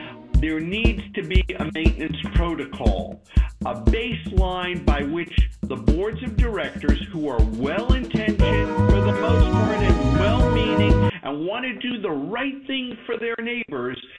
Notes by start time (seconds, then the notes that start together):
Already playing: A#2 B2 D#4
0.34 kick, closed hi-hat, low conga, shaker
0.48 shaker
0.60 muted conga, shaker
0.72 closed hi-hat, high conga, shaker
0.84 kick, snare, closed hi-hat, shaker
0.97 high conga, shaker
1.23 closed hi-hat, shaker
1.34 kick, closed hi-hat, shaker
1.48 shaker
1.60 muted conga, high conga, shaker
1.72 closed hi-hat, shaker
1.84 kick, snare, closed hi-hat, shaker
1.99 shaker
2.10 low conga
2.23 closed hi-hat, high conga, shaker
2.35 kick, closed hi-hat, muted conga, low conga, shaker
2.49 shaker
2.60 shaker
2.73 closed hi-hat, high conga, shaker
2.85 kick, snare, closed hi-hat, muted conga, shaker
2.98 high conga, shaker
3.12 muted conga
3.25 closed hi-hat, shaker
3.36 kick, closed hi-hat, shaker
3.49 shaker
3.61 high conga, shaker
3.74 closed hi-hat, shaker
3.86 kick, snare, closed hi-hat, shaker
4.01 shaker
4.12 low conga
4.25 closed hi-hat, high conga, shaker
4.37 kick, closed hi-hat, muted conga, low conga, shaker
4.50 shaker
4.62 muted conga, shaker
4.74 closed hi-hat, high conga, shaker
4.87 kick, snare, closed hi-hat, muted conga, shaker
5.00 high conga, shaker
5.26 closed hi-hat, shaker
5.37 kick, closed hi-hat, shaker
5.52 shaker
5.63 muted conga, high conga, shaker
5.76 closed hi-hat, shaker
5.87 kick, snare, closed hi-hat, shaker
6.03 shaker
6.13 muted conga, low conga
6.26 closed hi-hat, high conga, shaker
6.38 kick, closed hi-hat, low conga, shaker
6.53 shaker
6.64 open hi-hat, muted conga, shaker
6.75 closed hi-hat, high conga, shaker
6.88 kick, snare, closed hi-hat, muted conga, shaker
7.01 high conga, shaker
7.13 open hi-hat
7.28 closed hi-hat, shaker
7.39 kick, snare, shaker
7.53 snare, shaker
7.63 snare, high conga, shaker
7.77 snare, shaker
7.89 kick, snare, shaker
8.03 snare, shaker
8.14 snare, low conga
8.27 snare, high conga, shaker
8.39 G#1 B2 F#3 B3 D#4 A#4 B4 D#5, kick, crash, low conga, shaker
8.52 muted clean electric guitar stroke, shaker
8.65 F#3 B3 D#4 A#4 B4, open hi-hat
8.77 G#2 F#3 B3 D#4 B4, closed hi-hat, high conga, shaker
8.89 G#2, muted clean electric guitar stroke, kick, snare, closed hi-hat, muted conga, shaker
9.02 F#3 B3 D#4 A#4, high conga, shaker
9.14 F#3 B3 D#4 A#4, open hi-hat, muted conga, shaker
9.27 F#2, muted clean electric guitar stroke, closed hi-hat, shaker
9.39 muted clean electric guitar stroke, muted fingered electric bass stroke, kick, closed hi-hat, shaker
9.43 F#4
9.52 G#2 F#3 B3 D#4 A#4, shaker
9.65 F#3 B3 D#4 G#4 A#4, open hi-hat, muted conga, high conga
9.77 G#1, muted clean electric guitar stroke, closed hi-hat, shaker
9.88 muted clean electric guitar stroke, kick, snare, closed hi-hat, shaker
10.03 B1, muted clean electric guitar stroke, shaker
10.14 F#1 F#3 B3 D#4 A#4, open hi-hat, muted conga, low conga
10.27 G1, muted clean electric guitar stroke, closed hi-hat, high conga, shaker
10.39 G#1 F3 F#3 B3 D#4 A#4 B4, kick, closed hi-hat, low conga, shaker
10.53 muted clean electric guitar stroke, shaker
10.64 F#3 B3 D#4 A#4 B4, open hi-hat, muted conga
10.77 G#2 F#3 B3 D#4 B4, closed hi-hat, high conga, shaker
10.89 G#2, kick, snare, closed hi-hat, muted conga, shaker
11.02 F#3 B3 D#4 A#4, high conga, shaker